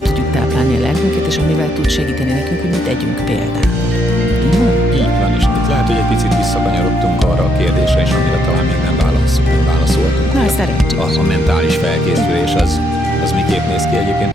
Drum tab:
CC |--------|x-------|--------|--------|
RD |--------|-xxxxxxx|xxxxxxxx|xxxxxxxx|
HH |xxxxxxxx|--------|--------|--------|
TB |--------|--x---x-|--x---x-|--x---x-|
SD |--o---o-|--o---o-|--o---o-|--o---o-|
BD |o---o---|o---o---|o---o---|o---o---|